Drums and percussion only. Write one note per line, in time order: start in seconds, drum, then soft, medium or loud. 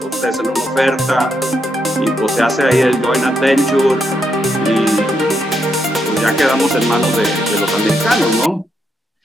0.02 closed hi-hat soft
0.12 open hi-hat medium
0.23 closed hi-hat soft
0.34 closed hi-hat medium
0.45 closed hi-hat soft
0.55 open hi-hat loud
0.66 closed hi-hat soft
0.77 closed hi-hat medium
0.88 closed hi-hat soft
0.99 open hi-hat medium
1.09 closed hi-hat soft
1.20 closed hi-hat medium
1.31 closed hi-hat soft
1.42 open hi-hat loud
1.53 closed hi-hat soft
1.63 closed hi-hat medium
1.74 closed hi-hat soft
1.85 open hi-hat medium
1.96 closed hi-hat soft
2.07 closed hi-hat medium
2.17 closed hi-hat soft
2.28 open hi-hat loud
2.50 closed hi-hat medium
2.61 closed hi-hat soft
2.71 open hi-hat medium
2.82 closed hi-hat soft
2.93 closed hi-hat medium
3.04 closed hi-hat soft
3.15 open hi-hat loud
3.36 closed hi-hat medium
3.47 closed hi-hat soft
3.58 open hi-hat medium
3.68 closed hi-hat soft
3.79 closed hi-hat medium
3.90 closed hi-hat soft
4.01 open hi-hat loud
4.12 closed hi-hat soft
4.22 closed hi-hat medium
4.33 closed hi-hat soft
4.44 open hi-hat loud
4.66 closed hi-hat medium
4.76 closed hi-hat soft
4.87 open hi-hat loud
4.98 closed hi-hat soft
5.09 closed hi-hat medium
5.20 closed hi-hat soft
5.30 open hi-hat medium
5.52 snare soft
5.52 closed hi-hat medium
5.52 shaker medium
5.63 closed hi-hat soft
5.63 shaker soft
5.73 open hi-hat loud
5.84 closed hi-hat soft
5.84 shaker medium
5.95 snare medium
5.95 closed hi-hat medium
5.95 shaker medium
6.06 closed hi-hat soft
6.06 shaker soft
6.17 open hi-hat medium
6.27 shaker medium
6.38 snare medium
6.38 closed hi-hat medium
6.38 shaker medium
6.49 closed hi-hat soft
6.49 shaker soft
6.60 open hi-hat loud
6.71 closed hi-hat soft
6.71 shaker medium
6.81 snare medium
6.81 closed hi-hat medium
6.81 shaker medium
6.92 closed hi-hat soft
6.92 shaker soft
7.03 open hi-hat medium
7.14 shaker medium
7.25 snare medium
7.25 closed hi-hat medium
7.25 shaker medium
7.35 closed hi-hat soft
7.35 shaker soft
7.46 open hi-hat loud
7.57 shaker medium
7.68 snare medium
7.68 closed hi-hat medium
7.68 shaker medium
7.79 closed hi-hat soft
7.79 shaker soft
7.89 open hi-hat medium
8.00 closed hi-hat soft
8.00 shaker medium
8.11 snare medium
8.11 closed hi-hat medium
8.11 shaker medium
8.22 closed hi-hat soft
8.22 shaker soft
8.32 open hi-hat loud